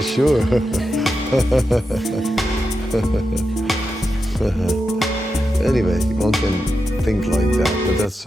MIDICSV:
0, 0, Header, 1, 6, 480
1, 0, Start_track
1, 0, Key_signature, 2, "minor"
1, 0, Tempo, 659341
1, 291, Time_signature, 4, 2, 24, 8
1, 5873, End_track
2, 0, Start_track
2, 0, Title_t, "Ambient pad"
2, 0, Program_c, 0, 92
2, 4124, Note_on_c, 0, 59, 74
2, 4125, Note_on_c, 0, 66, 69
2, 4125, Note_on_c, 0, 71, 89
2, 5873, Note_off_c, 0, 59, 0
2, 5873, Note_off_c, 0, 66, 0
2, 5873, Note_off_c, 0, 71, 0
2, 5873, End_track
3, 0, Start_track
3, 0, Title_t, "Steel tongue drum"
3, 0, Program_c, 1, 114
3, 0, Note_on_c, 1, 69, 74
3, 282, Note_off_c, 1, 69, 0
3, 294, Note_on_c, 1, 57, 93
3, 661, Note_off_c, 1, 57, 0
3, 676, Note_on_c, 1, 62, 69
3, 1141, Note_off_c, 1, 62, 0
3, 1392, Note_on_c, 1, 57, 68
3, 1448, Note_off_c, 1, 57, 0
3, 1492, Note_on_c, 1, 64, 70
3, 1628, Note_off_c, 1, 64, 0
3, 1634, Note_on_c, 1, 57, 74
3, 1721, Note_off_c, 1, 57, 0
3, 1731, Note_on_c, 1, 66, 73
3, 2201, Note_off_c, 1, 66, 0
3, 2208, Note_on_c, 1, 57, 98
3, 2578, Note_off_c, 1, 57, 0
3, 2591, Note_on_c, 1, 64, 67
3, 3058, Note_off_c, 1, 64, 0
3, 3314, Note_on_c, 1, 57, 72
3, 3369, Note_off_c, 1, 57, 0
3, 3410, Note_on_c, 1, 69, 76
3, 3547, Note_off_c, 1, 69, 0
3, 3555, Note_on_c, 1, 57, 78
3, 3642, Note_off_c, 1, 57, 0
3, 3654, Note_on_c, 1, 73, 74
3, 4123, Note_off_c, 1, 73, 0
3, 4131, Note_on_c, 1, 57, 101
3, 4500, Note_off_c, 1, 57, 0
3, 4518, Note_on_c, 1, 62, 72
3, 4982, Note_off_c, 1, 62, 0
3, 5236, Note_on_c, 1, 57, 72
3, 5290, Note_off_c, 1, 57, 0
3, 5334, Note_on_c, 1, 66, 73
3, 5469, Note_off_c, 1, 66, 0
3, 5475, Note_on_c, 1, 57, 76
3, 5562, Note_off_c, 1, 57, 0
3, 5572, Note_on_c, 1, 69, 71
3, 5873, Note_off_c, 1, 69, 0
3, 5873, End_track
4, 0, Start_track
4, 0, Title_t, "FM bass"
4, 0, Program_c, 2, 39
4, 1010, Note_on_c, 2, 35, 100
4, 1448, Note_off_c, 2, 35, 0
4, 1730, Note_on_c, 2, 30, 92
4, 2167, Note_off_c, 2, 30, 0
4, 2211, Note_on_c, 2, 35, 90
4, 2648, Note_off_c, 2, 35, 0
4, 2929, Note_on_c, 2, 30, 103
4, 3367, Note_off_c, 2, 30, 0
4, 3892, Note_on_c, 2, 37, 103
4, 4078, Note_off_c, 2, 37, 0
4, 4129, Note_on_c, 2, 35, 98
4, 4807, Note_off_c, 2, 35, 0
4, 4852, Note_on_c, 2, 30, 96
4, 5288, Note_off_c, 2, 30, 0
4, 5332, Note_on_c, 2, 35, 95
4, 5873, Note_off_c, 2, 35, 0
4, 5873, End_track
5, 0, Start_track
5, 0, Title_t, "Djembe"
5, 193, Note_on_c, 9, 64, 78
5, 265, Note_off_c, 9, 64, 0
5, 532, Note_on_c, 9, 63, 60
5, 535, Note_on_c, 9, 64, 82
5, 605, Note_off_c, 9, 63, 0
5, 608, Note_off_c, 9, 64, 0
5, 914, Note_on_c, 9, 63, 61
5, 922, Note_on_c, 9, 62, 52
5, 987, Note_off_c, 9, 63, 0
5, 994, Note_off_c, 9, 62, 0
5, 1158, Note_on_c, 9, 62, 33
5, 1231, Note_off_c, 9, 62, 0
5, 1253, Note_on_c, 9, 63, 58
5, 1325, Note_off_c, 9, 63, 0
5, 1872, Note_on_c, 9, 64, 98
5, 1945, Note_off_c, 9, 64, 0
5, 2113, Note_on_c, 9, 62, 32
5, 2186, Note_off_c, 9, 62, 0
5, 2832, Note_on_c, 9, 62, 46
5, 2832, Note_on_c, 9, 63, 55
5, 2904, Note_off_c, 9, 63, 0
5, 2905, Note_off_c, 9, 62, 0
5, 3313, Note_on_c, 9, 63, 32
5, 3386, Note_off_c, 9, 63, 0
5, 3412, Note_on_c, 9, 64, 78
5, 3485, Note_off_c, 9, 64, 0
5, 3555, Note_on_c, 9, 63, 62
5, 3628, Note_off_c, 9, 63, 0
5, 4037, Note_on_c, 9, 64, 78
5, 4110, Note_off_c, 9, 64, 0
5, 4369, Note_on_c, 9, 64, 77
5, 4376, Note_on_c, 9, 63, 53
5, 4442, Note_off_c, 9, 64, 0
5, 4449, Note_off_c, 9, 63, 0
5, 4751, Note_on_c, 9, 62, 52
5, 4753, Note_on_c, 9, 63, 54
5, 4824, Note_off_c, 9, 62, 0
5, 4826, Note_off_c, 9, 63, 0
5, 4995, Note_on_c, 9, 62, 32
5, 5068, Note_off_c, 9, 62, 0
5, 5088, Note_on_c, 9, 63, 62
5, 5161, Note_off_c, 9, 63, 0
5, 5716, Note_on_c, 9, 64, 98
5, 5789, Note_off_c, 9, 64, 0
5, 5873, End_track
6, 0, Start_track
6, 0, Title_t, "Drums"
6, 54, Note_on_c, 9, 69, 76
6, 127, Note_off_c, 9, 69, 0
6, 198, Note_on_c, 9, 69, 39
6, 271, Note_off_c, 9, 69, 0
6, 290, Note_on_c, 9, 36, 99
6, 297, Note_on_c, 9, 69, 34
6, 363, Note_off_c, 9, 36, 0
6, 370, Note_off_c, 9, 69, 0
6, 537, Note_on_c, 9, 69, 83
6, 610, Note_off_c, 9, 69, 0
6, 678, Note_on_c, 9, 69, 46
6, 751, Note_off_c, 9, 69, 0
6, 770, Note_on_c, 9, 36, 104
6, 773, Note_on_c, 9, 38, 94
6, 777, Note_on_c, 9, 69, 31
6, 843, Note_off_c, 9, 36, 0
6, 845, Note_off_c, 9, 38, 0
6, 850, Note_off_c, 9, 69, 0
6, 1017, Note_on_c, 9, 69, 75
6, 1089, Note_off_c, 9, 69, 0
6, 1156, Note_on_c, 9, 69, 45
6, 1229, Note_off_c, 9, 69, 0
6, 1249, Note_on_c, 9, 36, 96
6, 1253, Note_on_c, 9, 69, 32
6, 1322, Note_off_c, 9, 36, 0
6, 1326, Note_off_c, 9, 69, 0
6, 1495, Note_on_c, 9, 69, 82
6, 1568, Note_off_c, 9, 69, 0
6, 1639, Note_on_c, 9, 69, 44
6, 1712, Note_off_c, 9, 69, 0
6, 1730, Note_on_c, 9, 36, 100
6, 1733, Note_on_c, 9, 38, 100
6, 1737, Note_on_c, 9, 69, 34
6, 1803, Note_off_c, 9, 36, 0
6, 1806, Note_off_c, 9, 38, 0
6, 1810, Note_off_c, 9, 69, 0
6, 1973, Note_on_c, 9, 69, 76
6, 2046, Note_off_c, 9, 69, 0
6, 2117, Note_on_c, 9, 69, 45
6, 2190, Note_off_c, 9, 69, 0
6, 2210, Note_on_c, 9, 36, 100
6, 2214, Note_on_c, 9, 69, 33
6, 2283, Note_off_c, 9, 36, 0
6, 2287, Note_off_c, 9, 69, 0
6, 2455, Note_on_c, 9, 69, 76
6, 2527, Note_off_c, 9, 69, 0
6, 2598, Note_on_c, 9, 69, 44
6, 2671, Note_off_c, 9, 69, 0
6, 2690, Note_on_c, 9, 36, 101
6, 2691, Note_on_c, 9, 38, 94
6, 2695, Note_on_c, 9, 69, 32
6, 2763, Note_off_c, 9, 36, 0
6, 2764, Note_off_c, 9, 38, 0
6, 2768, Note_off_c, 9, 69, 0
6, 2933, Note_on_c, 9, 69, 74
6, 3006, Note_off_c, 9, 69, 0
6, 3078, Note_on_c, 9, 69, 43
6, 3151, Note_off_c, 9, 69, 0
6, 3169, Note_on_c, 9, 36, 102
6, 3175, Note_on_c, 9, 69, 30
6, 3242, Note_off_c, 9, 36, 0
6, 3248, Note_off_c, 9, 69, 0
6, 3414, Note_on_c, 9, 69, 81
6, 3487, Note_off_c, 9, 69, 0
6, 3561, Note_on_c, 9, 69, 45
6, 3633, Note_off_c, 9, 69, 0
6, 3649, Note_on_c, 9, 36, 96
6, 3652, Note_on_c, 9, 38, 98
6, 3656, Note_on_c, 9, 69, 34
6, 3722, Note_off_c, 9, 36, 0
6, 3725, Note_off_c, 9, 38, 0
6, 3729, Note_off_c, 9, 69, 0
6, 3895, Note_on_c, 9, 69, 76
6, 3968, Note_off_c, 9, 69, 0
6, 4039, Note_on_c, 9, 69, 42
6, 4112, Note_off_c, 9, 69, 0
6, 4130, Note_on_c, 9, 36, 97
6, 4135, Note_on_c, 9, 69, 31
6, 4202, Note_off_c, 9, 36, 0
6, 4208, Note_off_c, 9, 69, 0
6, 4374, Note_on_c, 9, 69, 71
6, 4447, Note_off_c, 9, 69, 0
6, 4520, Note_on_c, 9, 69, 45
6, 4592, Note_off_c, 9, 69, 0
6, 4610, Note_on_c, 9, 36, 97
6, 4613, Note_on_c, 9, 38, 88
6, 4617, Note_on_c, 9, 69, 29
6, 4683, Note_off_c, 9, 36, 0
6, 4686, Note_off_c, 9, 38, 0
6, 4690, Note_off_c, 9, 69, 0
6, 4857, Note_on_c, 9, 69, 68
6, 4930, Note_off_c, 9, 69, 0
6, 4999, Note_on_c, 9, 69, 43
6, 5072, Note_off_c, 9, 69, 0
6, 5090, Note_on_c, 9, 36, 99
6, 5097, Note_on_c, 9, 69, 28
6, 5163, Note_off_c, 9, 36, 0
6, 5170, Note_off_c, 9, 69, 0
6, 5336, Note_on_c, 9, 69, 77
6, 5409, Note_off_c, 9, 69, 0
6, 5482, Note_on_c, 9, 69, 41
6, 5554, Note_off_c, 9, 69, 0
6, 5571, Note_on_c, 9, 36, 94
6, 5573, Note_on_c, 9, 38, 89
6, 5577, Note_on_c, 9, 69, 33
6, 5644, Note_off_c, 9, 36, 0
6, 5646, Note_off_c, 9, 38, 0
6, 5650, Note_off_c, 9, 69, 0
6, 5817, Note_on_c, 9, 69, 77
6, 5873, Note_off_c, 9, 69, 0
6, 5873, End_track
0, 0, End_of_file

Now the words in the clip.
sure? anyway, one can think like that, but that's